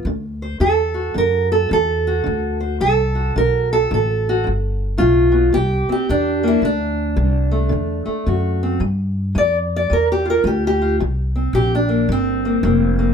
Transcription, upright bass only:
X:1
M:4/4
L:1/8
Q:"Swing" 1/4=110
K:Ddor
V:1 name="Upright bass" clef=bass
D,,2 E,,2 ^F,,2 E,,2 | D,,2 C,,2 B,,,2 A,,,2 | G,,,2 B,,,2 C,, z E,,2 | D,,2 C,,2 E,, z ^F,,2 |
G,,2 F,,2 E,,2 D,,2 | C,,2 _B,,,2 G,,,2 F,,,2 |]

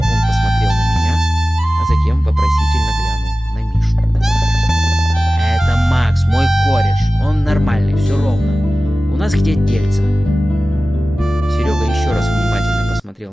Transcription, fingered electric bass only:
X:1
M:4/4
L:1/8
Q:1/4=129
K:Gmix
V:1 name="Fingered electric bass" clef=bass
A,,,4 E,,4 | D,,4 A,,,4 | A,,,4 E,,4 | F,,,4 G,,,2 A,,, G,,, |
G,,, G,,,3 D,,4 | G,,, G,,,3 D,,4 | D,,4 A,,,4 |]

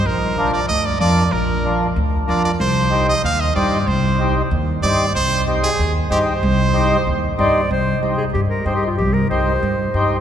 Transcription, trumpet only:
X:1
M:4/4
L:1/8
Q:1/4=188
K:Cm
V:1 name="Trumpet"
B3 d e d d2 | B3 z3 d d | c3 e f e d2 | c3 z3 d2 |
c2 z A2 z G c- | c6 z2 | z8 | z8 |]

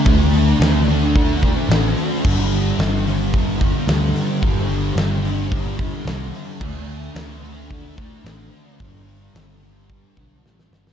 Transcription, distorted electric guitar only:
X:1
M:4/4
L:1/8
Q:1/4=110
K:Dmix
V:1 name="Distorted electric guitar" clef=bass
[D,A,D]2 [D,A,D] [A,D]2 [A,D] [D,A,D]2 | [G,,D,G,]2 [G,,D,G,] [D,G,]2 [D,G,] [G,,D,G,]2 | [G,,D,G,]2 [G,,D,G,] [D,G,]2 [D,G,] [G,,D,G,]2 | [D,A,D]2 [D,A,D] [A,D]2 [A,D] [D,A,D]2 |
[G,,D,G,]2 [G,,D,G,] [D,G,]2 [D,G,] [G,,D,G,]2 |]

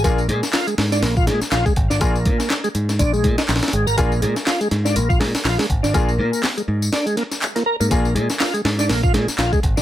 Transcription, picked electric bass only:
X:1
M:4/4
L:1/16
Q:"Swing 16ths" 1/4=122
K:Cphr
V:1 name="Picked electric bass" clef=bass
B,,,2 B,, z3 A,,2 B,,,2 B,, z B,,, z A,,, A,,, | B,,,2 B,, z3 A,,2 B,,,2 B,, z B,,, z A,,, A,,, | B,,,2 B,, z3 A,,2 B,,,2 B,, z B,,, z A,,, A,,, | B,,,2 B,, z3 A,,2 z6 z A,, |
B,,,2 B,, z3 A,,2 B,,,2 B,, z B,,, z A,,, A,,, |]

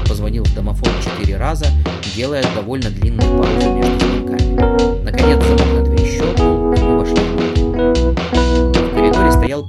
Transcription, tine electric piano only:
X:1
M:4/4
L:1/16
Q:1/4=76
K:F#phr
V:1 name="Tine electric piano"
z16 | [B,CF]2 [B,CF]4- [B,CF] [B,C^A]2 z [B,CA]6 | [B,E^G]2 [B,EG]4- [B,EG] [B,EB]2 z [B,EB]3 [B,EG] [B,EB]2 |]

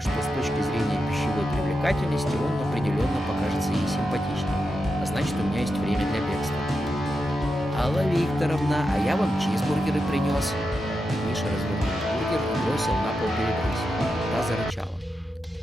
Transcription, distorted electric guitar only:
X:1
M:4/4
L:1/8
Q:1/4=82
K:D
V:1 name="Distorted electric guitar" clef=bass
[D,A,D]8 | [G,,D,G,]8 | [D,A,D]8 | [G,,D,G,]4 [A,,E,A,]4 |
[A,,E,A,] [E,A,] [A,,E,A,] [E,A,] [A,,E,A,] [E,A,] [A,,E,A,] [E,A,] |]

